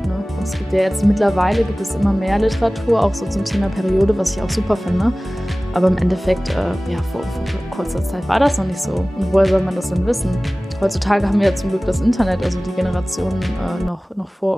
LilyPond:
<<
  \new Staff \with { instrumentName = "Analog polysynth" } { \time 4/4 \key a \mixolydian \tempo 4 = 121 <a d' fis' d''>8. <a d' fis' d''>8. <a d' fis' d''>16 r8 <a d' fis' d''>8. <a d' fis' d''>4 | <a cis' e' cis''>8. <a cis' e' cis''>8. <a cis' e' cis''>16 r8 <a cis' e' cis''>8. <a cis' e' cis''>4 | <a cis' fis' cis''>8. <a cis' fis' cis''>8. <a cis' fis' cis''>16 r8 <a cis' fis' cis''>8. <a cis' fis' cis''>4 | <b e' g' e''>8. <b e' g' e''>8. <b e' g' e''>16 r8 <b e' g' e''>8. r16 <b e' g' g''>16 <b e' g' e''>16 r16 |
<a d' fis' d''>8. <a d' fis' d''>8. <a d' fis' d''>16 r8 <a d' fis' d''>8. <a d' d''>4 | <a cis' e' cis''>8. <a cis' e' cis''>8. <a cis' e' cis''>16 r8 <a cis' e' cis''>8. <a cis' e' cis''>4 | <a cis' fis' cis''>8. <a cis' fis' cis''>8. <a cis' fis' cis''>16 r8 <a cis' fis' cis''>8. <a cis' fis' cis''>4 | }
  \new Staff \with { instrumentName = "Analog synth pad" } { \time 4/4 \key a \mixolydian << { a'1~ | a'1 | cis''1 | b'1 |
a'1~ | a'1 | cis''1 | } \\ { <d d' fis'>1 | <cis' e'>1 | <fis fis'>1 | <e e' g'>1 |
<d d' fis'>1 | <cis' e'>1 | <fis fis'>1 | } >> }
  \new Staff \with { instrumentName = "Synth arpeggio sound" } { \clef bass \time 4/4 \key a \mixolydian d16 r16 fis16 a16 d16 r16 fis16 a16 d16 r16 fis16 a16 d16 r16 fis16 a16 | cis16 r16 e16 a16 cis16 r16 e16 a16 cis16 r16 e16 a16 cis16 r16 e16 a16 | cis16 r16 fis16 a16 cis16 r16 fis16 a16 cis16 r16 fis16 a16 cis16 r16 fis16 a16 | e16 r16 g16 b16 e16 r16 g16 b16 e16 r16 g16 b16 e16 r16 g16 b16 |
d16 r16 fis16 a16 d16 r16 fis16 a16 d16 r16 fis16 a16 d16 r16 fis16 a16 | cis16 r16 e16 a16 cis16 r16 e16 a16 cis16 r16 e16 a16 cis16 r16 e16 a16 | cis16 r16 fis16 a16 cis16 r16 fis16 a16 cis16 r16 fis16 a16 cis16 r16 fis16 a16 | }
  \new Staff \with { instrumentName = "Analog synth bass" } { \clef bass \time 4/4 \key a \mixolydian r8 d,16 d,16 r16 d,16 r16 d,16 r8 d,16 d,16 r16 d,16 r16 d,16 | r8 a,,16 a,,16 r16 a,16 r16 a,16 r8 a,,16 a,16 r16 g,,16 r16 g,,16 | r8 fis,,16 fis,,16 r16 fis,,16 r16 fis,,16 r8 fis,,16 fis,,16 r16 fis,,16 r16 fis,,16 | r8 e,,16 e,,16 r16 e,16 r16 e,16 r8 b,,16 d,,16 r16 e,,16 r16 e,,16 |
r8 d,16 d,16 r16 d,16 r16 d,16 r8 d,16 d,16 r16 d,16 r16 d,16 | r8 a,,16 a,,16 r16 a,16 r16 a,16 r8 a,,16 a,16 r16 g,,16 r16 g,,16 | r8 fis,,16 fis,,16 r16 fis,,16 r16 fis,,16 r8 fis,,16 fis,,16 r16 fis,,16 r16 fis,,16 | }
  \new DrumStaff \with { instrumentName = "Drums" } \drummode { \time 4/4 <hh bd>8 hho16 hh16 <hc hh bd>8 hho16 hh16 <hh bd>8 hho16 hh16 <hc hh bd>16 hh16 hho16 hh16 | <hh bd>8 hho16 hh16 <hc hh bd>8 <hho bd>16 hh16 <hh bd>8 <hho bd>16 hh16 <hc hh bd>16 hh16 hho16 hh16 | <hh bd>8 hho16 hh16 <hc hh bd>8 hho16 hh16 <hh bd>8 hho16 hh16 <hc hh bd>16 hh16 hho16 hh16 | <hh bd>8 hho16 hh16 <hc hh bd>16 hh16 <hho bd>16 hh16 <hh bd>16 hho16 hho16 hh16 <hc hh bd>16 hh16 hho16 hh16 |
<hh bd>8 hho16 hh16 <hc hh bd>8 hho16 hh16 <hh bd>8 hho16 hh16 <hc hh bd>16 hh16 hho16 hh16 | <hh bd>8 hho16 hh16 <hc hh bd>8 <hho bd>16 hh16 <hh bd>8 <hho bd>16 hh16 <hc hh bd>16 hh16 hho16 hh16 | <hh bd>8 hho16 hh16 <hc hh bd>8 hho16 hh16 <hh bd>8 hho16 hh16 <hc hh bd>16 hh16 hho16 hh16 | }
>>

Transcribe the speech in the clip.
Ne? Und es gibt ja jetzt mittlerweile gibt es immer mehr Literatur, auch so zum Thema Periode, was ich auch super finde. Aber im Endeffekt, äh, ja, vor, vor kurzer Zeit war das noch nicht so. Und woher soll man das denn wissen? Heutzutage haben wir ja zum Glück das Internet, also die Generationen äh, noch, noch vor